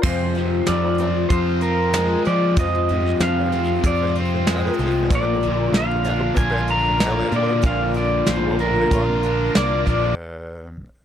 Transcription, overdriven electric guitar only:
X:1
M:4/4
L:1/8
Q:1/4=94
K:Fdor
V:1 name="Overdriven electric guitar" clef=bass
F,, C, F, C F C A, F, | F,, C, F, C F C A, F, | B,, D, D, D F D B, D, | B,, D, D, D F D B, D, |]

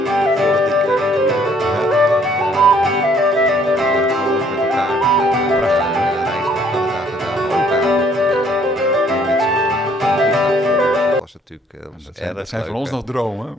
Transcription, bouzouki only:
X:1
M:4/4
L:1/8
Q:"Swing" 1/4=193
K:G
V:1 name="Bouzouki"
[G,,D,B,G] [D,B,G] [G,,D,B,G] [D,B,G] [G,,D,B,G] [D,B,G] [G,,D,B,G] [D,B,G] | [A,,D,A,F] [D,A,F] [A,,D,A,F] [D,A,F] [A,,D,A,F] [D,A,F] [A,,D,A,F] [D,A,F] | [G,,D,B,G] [D,B,G] [G,,D,B,G] [D,B,G] [G,,D,B,G] [D,B,G] [G,,D,B,G] [D,B,G] | [G,,E,CG] [E,CG] [G,,E,CG] [E,CG] [G,,E,CG] [E,CG] [G,,E,CG] [E,CG] |
[G,,D,B,G] [D,B,G] [G,,D,B,G] [D,B,G] [G,,D,B,G] [D,B,G] [G,,D,B,G] [D,B,G] | [A,,D,A,F] [D,A,F] [A,,D,A,F] [D,A,F] [A,,D,A,F] [D,A,F] [A,,D,A,F] [D,A,F] | [G,,D,B,G] [D,B,G] [G,,D,B,G] [D,B,G] [G,,D,B,G] [D,B,G] [G,,D,B,G] [D,B,G] | [G,,E,CG] [E,CG] [G,,E,CG] [E,CG] [A,,D,A,G] [D,A,G] [A,,D,A,G] [D,A,G] |
[G,,D,B,G] [D,B,G] [G,,D,B,G] [D,B,G] [G,,D,B,G] [D,B,G] [G,,D,B,G] [D,B,G] |]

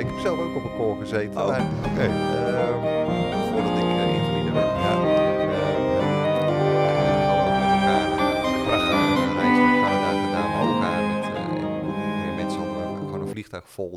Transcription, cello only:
X:1
M:3/4
L:1/16
Q:1/4=122
K:Cm
V:1 name="Cello" clef=bass
C8 z4 | [K:Eb] G,2 A,2 G,3 G, F,2 E,2 | F,2 G,2 F,8 | E,2 F,2 E,3 E, D,2 C,2 |
D,2 E,2 D,8 | [K:Cm] G,6 D2 C2 E2 | D2 C2 =B,4 G,4 | A,2 B,2 A,3 A, F,2 E,2 |
A,4 G,6 z2 |]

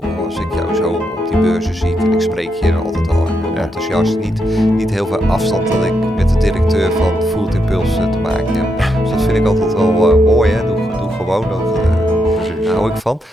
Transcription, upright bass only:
X:1
M:4/4
L:1/16
Q:1/4=185
K:none
V:1 name="Upright bass" clef=bass
E,,2 z2 E,,2 E,,8 z2 | F,,2 z2 F,,2 F,,8 z2 | E,,2 z2 E,,2 E,,8 z2 | A,,,2 z2 A,,,2 A,,,8 z2 |
E,,, B,,,4- B,,, B,,,6 E,,,4 | A,,, E,,4- E,, E,,6 A,,,4 | E,,, B,,,4- B,,, B,,,6 C,,4 | D,, A,,,4- A,,, A,,,6 D,,4 |
E,, B,,,4- B,,, B,,,6 B,,,4 | A,,, E,,4- E,, E,,6 A,,,4 |]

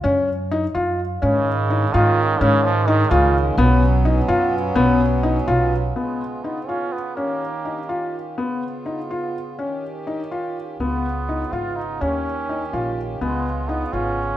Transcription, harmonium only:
X:1
M:5/8
L:1/8
Q:1/4=125
K:Dbmix
V:1 name="Harmonium"
z4 z | [E,A,D]4- [E,A,D]- | [E,A,D]4- [E,A,D] | [G,CD]4- [G,CD]- |
[G,CD]4- [G,CD] | [D,CF]4- [D,CF] | [E,D=G]4- [E,DG] | [D,CF]4- [D,CF] |
[E,D=G]4- [E,DG] | [D,CF]4- [D,CF] | [E,D=G]4- [E,DG] | [D,CF]4- [D,CF] |]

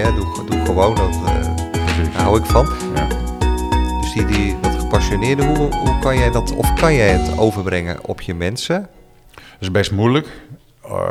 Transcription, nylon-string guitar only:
X:1
M:4/4
L:1/8
Q:1/4=98
K:Fblyd
V:1 name="Nylon-string guitar"
=E ^G, =B, E B, E G, B, | ^D ^F, =B, D B, D F, B, | [G,,D] G, B, D B, D G, [E,G,B,E] | z8 |]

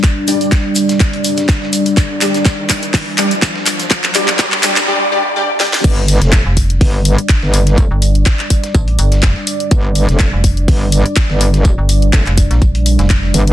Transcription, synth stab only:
X:1
M:4/4
L:1/16
Q:"Swing 16ths" 1/4=124
K:Cmix
V:1 name="Synth stab"
z2 [G,DGd]12- [G,DGd]2 | z2 [G,DGd] z6 z [G,DGd] z4 z | z2 [G,DGd] z3 [G,DGd] z [G,DGd] z [G,DGd] z [G,DGd] z [G,DGd] z | z16 |
z16 | z16 | z16 |]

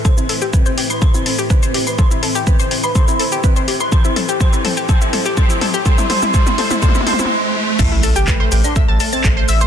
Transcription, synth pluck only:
X:1
M:4/4
L:1/16
Q:1/4=124
K:Am
V:1 name="Synth pluck"
A E A G B c G c' A E A G B c G c' | A E A G B c G c' A E A G B c G c' | A E A G A E A G A E A G A E A G | A E A E A E A E A E A E z4 |
[Aa] [Ee] [Aa] [Gg] [Bb] [cc'] [Gg] c' [ee'] [aa'] [Aa] [aa'] c' [cc'] [ee'] [cc'] |]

